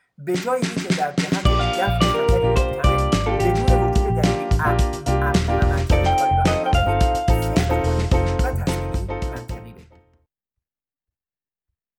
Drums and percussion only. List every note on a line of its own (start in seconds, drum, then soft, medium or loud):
0.34 snare medium
0.62 snare medium
0.77 snare medium
0.90 snare medium
1.18 snare medium
1.32 snare medium
1.45 kick loud
1.45 crash medium
1.60 snare soft
1.73 closed hi-hat medium
2.01 snare loud
2.01 closed hi-hat medium
2.29 kick medium
2.29 closed hi-hat medium
2.56 kick medium
2.56 closed hi-hat medium
2.84 kick medium
2.84 closed hi-hat medium
2.98 closed hi-hat soft
3.12 snare loud
3.12 closed hi-hat medium
3.40 closed hi-hat medium
3.54 snare soft
3.68 kick loud
3.68 closed hi-hat medium
3.95 kick medium
3.95 closed hi-hat medium
4.23 snare loud
4.23 closed hi-hat medium
4.51 kick medium
4.51 closed hi-hat medium
4.79 kick medium
4.79 closed hi-hat medium
4.93 closed hi-hat soft
5.06 closed hi-hat medium
5.34 snare loud
5.34 closed hi-hat medium
5.62 kick medium
5.62 open hi-hat soft
5.76 snare soft
5.90 kick loud
5.90 closed hi-hat medium
6.04 snare soft
6.18 closed hi-hat medium
6.45 snare medium
6.45 closed hi-hat medium
6.73 kick medium
6.73 closed hi-hat medium
7.01 kick medium
7.01 closed hi-hat medium
7.15 closed hi-hat soft
7.28 kick medium
7.28 closed hi-hat medium
7.42 closed hi-hat soft
7.56 snare loud
7.56 closed hi-hat medium
7.84 open hi-hat soft
7.98 snare soft
8.11 kick medium
8.11 closed hi-hat medium
8.26 snare soft
8.39 kick medium
8.39 closed hi-hat medium
8.67 snare medium
8.67 closed hi-hat medium
8.94 kick medium
8.94 closed hi-hat medium
9.22 kick medium
9.22 closed hi-hat medium
9.36 closed hi-hat soft
9.49 kick medium
9.49 closed hi-hat medium
9.78 snare medium
9.95 mid tom medium
10.13 floor tom medium